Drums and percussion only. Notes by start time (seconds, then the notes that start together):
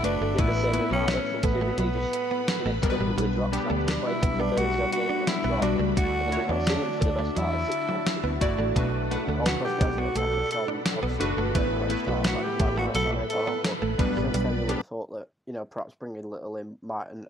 0.04 closed hi-hat
0.38 kick, closed hi-hat
0.74 closed hi-hat
1.08 snare, closed hi-hat
1.43 kick, closed hi-hat
1.78 closed hi-hat
2.13 closed hi-hat
2.48 snare, closed hi-hat
2.83 kick, closed hi-hat
3.18 closed hi-hat
3.53 closed hi-hat
3.88 snare, closed hi-hat
4.23 kick, closed hi-hat
4.58 closed hi-hat
4.92 closed hi-hat
5.27 snare, closed hi-hat
5.62 closed hi-hat
5.97 kick, closed hi-hat
6.32 closed hi-hat
6.67 snare, closed hi-hat
7.02 kick, closed hi-hat
7.37 closed hi-hat
7.72 closed hi-hat
8.07 snare, closed hi-hat
8.41 kick, closed hi-hat
8.76 kick, closed hi-hat
9.11 closed hi-hat
9.46 snare, closed hi-hat
9.81 kick, closed hi-hat
10.16 closed hi-hat
10.51 closed hi-hat
10.86 snare, closed hi-hat
11.21 closed hi-hat
11.55 kick, closed hi-hat
11.90 closed hi-hat
12.24 snare, closed hi-hat
12.60 kick, closed hi-hat
12.95 closed hi-hat
13.30 closed hi-hat
13.64 snare, closed hi-hat
13.99 kick, closed hi-hat
14.34 closed hi-hat
14.69 closed hi-hat